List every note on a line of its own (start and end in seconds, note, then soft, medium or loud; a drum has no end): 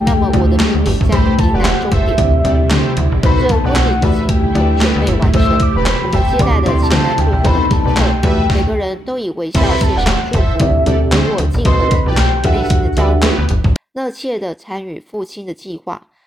0.00 1.12 D3 medium
0.00 1.12 G3 medium
0.00 0.24 A3 medium
0.00 2.16 A3 medium
0.00 0.24 E4 medium
0.00 0.25 G4 medium
0.00 1.12 G4 medium
0.00 0.25 D5 medium
0.00 0.87 G5 loud
0.07 kick loud
0.07 closed hi-hat loud
0.07 muted conga soft
0.33 0.54 D2 medium
0.33 0.69 A3 medium
0.33 0.69 E4 medium
0.33 0.69 G4 medium
0.33 0.69 D5 medium
0.33 kick medium
0.33 closed hi-hat medium
0.33 muted conga medium
0.60 snare loud
0.60 clap medium
0.60 closed hi-hat loud
0.60 high conga medium
0.74 0.83 D2 medium
0.86 0.98 G1 loud
0.86 open hi-hat medium
0.86 high conga medium
1.01 1.10 G#1 medium
1.01 kick medium
1.12 1.24 A1 medium
1.12 4.00 C3 medium
1.12 1.59 A3 medium
1.12 1.59 E4 medium
1.12 1.59 G4 medium
1.12 1.34 G4 loud
1.12 2.17 G4 medium
1.12 1.34 A4 medium
1.12 1.34 C5 loud
1.12 1.60 C5 medium
1.12 1.41 B5 loud
1.12 kick loud
1.12 closed hi-hat medium
1.12 muted conga soft
1.39 1.56 A5 medium
1.39 kick loud
1.39 closed hi-hat medium
1.39 muted conga medium
1.53 1.74 E1 medium
1.53 1.63 G4 medium
1.53 1.63 B4 medium
1.53 1.63 D5 loud
1.53 1.65 F#5 loud
1.65 1.77 G4 loud
1.65 1.77 A4 loud
1.65 1.77 C5 loud
1.65 1.87 F#5 loud
1.65 snare loud
1.65 clap medium
1.65 closed hi-hat loud
1.65 high conga medium
1.87 1.95 F#5 medium
1.92 2.12 G1 loud
1.92 2.13 A4 loud
1.92 2.13 C5 medium
1.92 2.13 E5 loud
1.92 2.98 E5 medium
1.92 kick medium
1.92 closed hi-hat medium
2.18 2.38 D2 loud
2.18 3.23 G3 medium
2.18 2.40 C4 medium
2.18 2.40 E4 medium
2.18 3.23 E4 medium
2.18 2.40 G4 medium
2.18 2.40 D5 medium
2.18 kick loud
2.18 closed hi-hat loud
2.44 2.64 D2 medium
2.44 2.80 C4 medium
2.44 2.80 E4 medium
2.44 2.80 G4 medium
2.44 2.57 G4 medium
2.44 2.56 A4 medium
2.44 2.56 D5 medium
2.44 2.80 D5 medium
2.44 closed hi-hat medium
2.44 muted conga medium
2.44 low conga medium
2.70 2.82 D3 loud
2.70 2.92 G4 loud
2.70 2.92 A4 medium
2.70 2.92 C5 loud
2.70 snare loud
2.70 clap medium
2.70 closed hi-hat loud
2.70 high conga medium
2.97 3.08 D2 loud
2.97 closed hi-hat medium
2.97 high conga medium
3.12 3.21 A#1 loud
3.23 3.34 B1 loud
3.23 4.02 A3 medium
3.23 3.70 B3 medium
3.23 3.70 D#4 medium
3.23 4.02 D#4 loud
3.23 3.45 F#4 loud
3.23 3.70 A4 medium
3.23 3.45 A4 loud
3.23 3.70 C5 medium
3.23 3.45 C5 loud
3.23 3.53 B5 loud
3.23 kick loud
3.23 closed hi-hat medium
3.23 muted conga soft
3.49 3.65 A5 loud
3.49 kick medium
3.49 closed hi-hat medium
3.49 muted conga medium
3.64 3.84 B1 medium
3.64 3.74 G4 medium
3.64 3.74 B4 medium
3.64 3.74 D5 medium
3.64 4.05 F#5 loud
3.75 3.88 F#4 loud
3.75 3.88 A4 loud
3.75 3.88 C5 loud
3.75 snare loud
3.75 clap loud
3.75 closed hi-hat medium
3.75 high conga medium
4.02 4.23 E2 loud
4.02 5.33 D3 medium
4.02 5.33 G3 medium
4.02 4.45 A3 medium
4.02 6.37 A3 medium
4.02 5.33 E4 medium
4.02 4.46 F#4 medium
4.02 4.46 G4 medium
4.02 4.24 A4 loud
4.02 4.23 B4 medium
4.02 4.46 D5 medium
4.02 4.24 E5 loud
4.02 4.31 B5 loud
4.02 kick medium
4.02 closed hi-hat medium
4.29 5.08 G5 medium
4.29 kick loud
4.29 closed hi-hat loud
4.29 muted conga soft
4.55 4.75 D2 loud
4.55 4.90 A3 medium
4.55 4.90 E4 medium
4.55 4.90 G4 medium
4.55 4.68 A4 medium
4.55 4.67 B4 medium
4.55 4.91 D5 medium
4.55 4.67 D5 medium
4.55 closed hi-hat medium
4.55 muted conga medium
4.81 5.03 B3 loud
4.81 5.03 G4 loud
4.81 5.03 B4 loud
4.81 snare loud
4.81 clap medium
4.81 closed hi-hat loud
4.81 high conga medium
4.96 5.05 D2 loud
5.07 5.19 G1 loud
5.07 closed hi-hat medium
5.07 high conga medium
5.22 5.31 G#1 medium
5.22 kick medium
5.34 5.45 A1 loud
5.34 8.21 C3 medium
5.34 5.81 A3 medium
5.34 5.81 E4 medium
5.34 6.38 G4 loud
5.34 5.81 G4 medium
5.34 5.56 G4 loud
5.34 5.56 A4 loud
5.34 5.81 C5 medium
5.34 5.56 C5 loud
5.34 5.63 E6 loud
5.34 kick loud
5.34 closed hi-hat medium
5.34 muted conga soft
5.60 5.76 D6 loud
5.60 kick medium
5.60 closed hi-hat medium
5.60 muted conga medium
5.75 5.95 E1 medium
5.75 5.85 G4 medium
5.75 5.85 B4 medium
5.75 5.85 D5 loud
5.75 5.87 B5 loud
5.86 5.99 G4 medium
5.86 5.99 A4 loud
5.86 5.99 C5 loud
5.86 6.16 B5 loud
5.86 snare loud
5.86 clap loud
5.86 closed hi-hat medium
5.86 high conga medium
6.13 6.33 G1 medium
6.13 6.34 A4 loud
6.13 6.35 C5 medium
6.13 6.34 E5 loud
6.13 6.43 G5 medium
6.13 kick medium
6.13 closed hi-hat medium
6.39 6.59 D2 loud
6.39 7.44 G3 medium
6.39 6.61 C4 medium
6.39 7.43 E4 medium
6.39 6.61 E4 medium
6.39 6.61 G4 medium
6.39 6.61 D5 medium
6.39 6.66 D6 loud
6.39 kick loud
6.39 closed hi-hat loud
6.39 muted conga soft
6.65 6.86 D2 medium
6.65 7.01 C4 medium
6.65 7.01 E4 medium
6.65 6.77 G4 medium
6.65 7.01 G4 medium
6.65 6.78 A4 medium
6.65 6.77 D5 loud
6.65 7.01 D5 medium
6.65 6.84 C6 medium
6.65 closed hi-hat medium
6.65 muted conga medium
6.65 low conga medium
6.83 6.93 A5 medium
6.91 7.03 D3 loud
6.91 7.13 G4 loud
6.91 7.13 A4 loud
6.91 7.13 C5 loud
6.91 7.22 A5 medium
6.91 snare loud
6.91 clap medium
6.91 closed hi-hat loud
6.91 high conga medium
7.18 7.29 D2 medium
7.18 7.47 G5 loud
7.18 closed hi-hat medium
7.18 high conga medium
7.33 7.41 A#1 medium
7.44 7.56 B1 loud
7.44 8.49 A3 medium
7.44 7.91 B3 medium
7.44 8.22 D#4 medium
7.44 7.91 D#4 medium
7.44 7.65 F#4 loud
7.44 7.65 A4 loud
7.44 7.91 A4 medium
7.44 7.65 C5 loud
7.44 7.92 C5 medium
7.44 7.74 B5 loud
7.44 kick loud
7.44 closed hi-hat medium
7.44 muted conga soft
7.71 8.00 A5 medium
7.71 kick medium
7.71 closed hi-hat medium
7.71 muted conga medium
7.85 8.05 B1 medium
7.85 7.95 G4 medium
7.85 7.95 B4 medium
7.85 7.95 D5 loud
7.96 8.09 F#4 loud
7.96 8.09 A4 medium
7.96 8.09 C5 loud
7.96 9.30 G5 loud
7.96 snare loud
7.96 clap medium
7.96 closed hi-hat medium
7.96 high conga medium
8.23 8.43 E2 loud
8.23 8.45 A3 medium
8.23 8.45 F#4 medium
8.23 8.45 G4 medium
8.23 8.45 A4 medium
8.23 8.45 B4 loud
8.23 8.45 D5 medium
8.23 8.45 E5 loud
8.23 kick medium
8.23 closed hi-hat medium
8.50 kick loud
8.50 snare medium
9.54 9.66 A1 loud
9.54 10.01 C4 medium
9.54 10.02 E4 medium
9.54 10.02 G4 medium
9.54 9.76 G4 loud
9.54 10.02 A4 medium
9.54 9.76 A4 loud
9.54 9.76 C5 loud
9.54 10.02 E5 medium
9.54 9.84 B5 loud
9.54 kick loud
9.54 closed hi-hat medium
9.54 crash loud
9.54 muted conga soft
9.81 9.97 A5 loud
9.81 kick medium
9.81 closed hi-hat medium
9.81 muted conga medium
9.96 10.16 E1 medium
9.96 10.06 G4 medium
9.96 10.05 B4 medium
9.96 10.06 D5 loud
9.96 10.08 F#5 loud
10.07 10.20 G4 loud
10.07 10.20 A4 loud
10.07 10.20 C5 loud
10.07 10.21 F#5 loud
10.07 snare loud
10.07 clap medium
10.07 closed hi-hat loud
10.07 high conga medium
10.33 10.54 G1 loud
10.33 10.55 A4 loud
10.33 10.55 C5 medium
10.33 10.55 E5 loud
10.33 11.36 E5 loud
10.33 kick medium
10.33 closed hi-hat medium
10.60 10.80 D2 loud
10.60 10.82 C4 medium
10.60 10.82 E4 medium
10.60 10.82 G4 medium
10.60 10.82 A4 medium
10.60 10.82 D5 medium
10.60 kick loud
10.60 closed hi-hat loud
10.60 muted conga soft
10.86 11.06 D2 medium
10.86 11.22 C4 medium
10.86 11.22 E4 medium
10.86 11.22 G4 medium
10.86 10.98 G4 medium
10.86 11.22 A4 medium
10.86 10.98 A4 medium
10.86 10.98 D5 medium
10.86 11.22 D5 medium
10.86 closed hi-hat medium
10.86 muted conga medium
10.86 low conga medium
11.12 11.24 D3 medium
11.12 11.34 G4 loud
11.12 11.34 A4 loud
11.12 11.34 C5 loud
11.12 snare loud
11.12 clap medium
11.12 closed hi-hat loud
11.12 high conga medium
11.38 11.50 D2 medium
11.38 closed hi-hat medium
11.38 high conga medium
11.54 11.63 A#1 loud
11.65 11.77 B1 loud
11.65 12.12 C4 medium
11.65 12.12 F#4 medium
11.65 11.87 F#4 loud
11.65 12.12 A4 medium
11.65 11.87 A4 loud
11.65 12.12 B4 medium
11.65 11.87 C5 loud
11.65 12.12 D#5 medium
11.65 11.95 C6 loud
11.65 kick loud
11.65 closed hi-hat medium
11.65 muted conga soft
11.91 12.10 B5 loud
11.91 kick loud
11.91 closed hi-hat medium
11.91 muted conga medium
12.06 12.26 B1 medium
12.06 12.16 G4 medium
12.06 12.16 B4 medium
12.06 12.16 D5 loud
12.06 12.19 G5 medium
12.17 12.30 F#4 loud
12.17 12.30 A4 loud
12.17 12.30 C5 loud
12.17 12.44 G5 loud
12.17 snare loud
12.17 clap medium
12.17 closed hi-hat medium
12.17 high conga medium
12.44 12.65 E2 medium
12.44 12.88 D4 medium
12.44 12.88 F#4 medium
12.44 12.88 G4 medium
12.44 12.66 A4 loud
12.44 12.88 A4 medium
12.44 12.66 B4 medium
12.44 12.66 E5 loud
12.44 12.88 E5 medium
12.44 13.47 F#5 loud
12.44 kick medium
12.44 closed hi-hat medium
12.70 kick loud
12.70 closed hi-hat loud
12.97 13.17 D2 medium
12.97 13.33 D4 medium
12.97 13.33 F#4 medium
12.97 13.33 G4 medium
12.97 13.09 A4 medium
12.97 13.33 A4 medium
12.97 13.09 B4 medium
12.97 13.09 D5 loud
12.97 13.33 E5 medium
12.97 closed hi-hat medium
12.97 muted conga medium
13.22 13.45 B3 loud
13.22 13.45 G4 loud
13.22 13.45 B4 loud
13.22 snare loud
13.22 clap medium
13.22 closed hi-hat medium
13.22 high conga medium
13.39 13.47 D2 medium
13.49 13.61 G1 medium
13.49 closed hi-hat medium
13.49 high conga medium
13.64 13.73 G#1 loud
13.64 kick medium